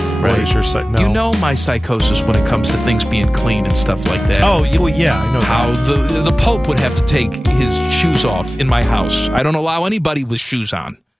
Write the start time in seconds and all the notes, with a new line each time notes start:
Already playing: E2 D3 F#3 C#4 F#4 G#4
0.30 F#4, closed hi-hat
0.51 kick
0.64 C#2, closed hi-hat
0.98 kick, closed hi-hat
1.32 E2, snare, closed hi-hat
1.67 closed hi-hat
1.87 muted fingered electric bass stroke
1.99 D#2 C#3 F#3 A3 C#4 D#4, kick, closed hi-hat
2.20 closed hi-hat
2.33 C#3 F#3 A3 D#4, kick, closed hi-hat
2.68 C#2 F4, snare, closed hi-hat
3.02 C4, closed hi-hat
3.23 kick, closed hi-hat
3.36 G#1 C3 F#3 G#3 D#4, closed hi-hat
3.70 kick, snare, closed hi-hat
4.04 D2, snare, closed hi-hat
4.09 D#4
4.25 kick
4.39 C#4, kick, closed hi-hat
4.59 kick
4.72 C#2 C#3 G#3 B3 D#4, kick, closed hi-hat
4.81 E3
5.07 E4, closed hi-hat
5.40 B1 D#4, snare, closed hi-hat
5.75 closed hi-hat
5.96 kick
6.07 A#1 D3 G#3 A#3 D4 F4, closed hi-hat
6.29 kick
6.42 C4, kick, closed hi-hat
6.77 E2 A#3, snare, closed hi-hat
6.97 kick
7.10 D3 G#3 A#3 C4, closed hi-hat
7.33 muted fingered electric bass stroke
7.44 D#2 D#3 A3 C#4 F4 F#4, kick, closed hi-hat
7.53 F#4
7.80 closed hi-hat
8.14 A1, snare, closed hi-hat
8.48 closed hi-hat
8.69 kick
8.81 G#1 F#3 A3 C4 D#4 G#4, kick, closed hi-hat
9.16 closed hi-hat